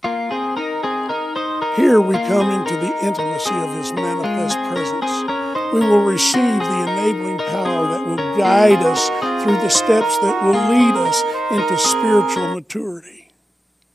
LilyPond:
<<
  \new Staff \with { instrumentName = "Melodica" } { \time 4/4 \key ees \dorian \tempo 4 = 114 r1 | r1 | r1 | r1 |
r8 f'16 ges'8. f'8 f'8 f'8 bes'8 ges'8 | aes'8. bes'8. c''8 bes'4. r8 | }
  \new Staff \with { instrumentName = "Clean electric guitar" } { \time 4/4 \key ees \dorian <bes f'>8 <c' aes'>8 <ees' bes'>8 <c' aes'>8 <ees' bes'>8 <ees' c''>8 <ees' bes'>4 | <bes f'>8 <c' aes'>8 <ees' bes'>4 <ees' bes'>8 <c' aes'>4 <des' bes'>8 | <aes f'>8 <c' aes'>8 <des' bes'>8 <c' aes'>8 <des' bes'>8 <ees' c''>8 <des' bes'>4 | <c' ges'>8 <c' aes'>8 <ees' bes'>4 <ees' bes'>8 <c' aes'>4 <des' bes'>8 |
<bes f'>8 <c' aes'>8 <ees' bes'>8 <c' aes'>8 <ees' bes'>8 <ees' c''>8 <ees' bes'>4 | <bes f'>8 <c' aes'>8 <ees' bes'>4 <ees' bes'>8 <c' aes'>4 <des' bes'>8 | }
>>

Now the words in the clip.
Here we come into the intimacy of his manifest presence. We will receive the enabling power that will guide us through the steps that will lead us into spiritual maturity.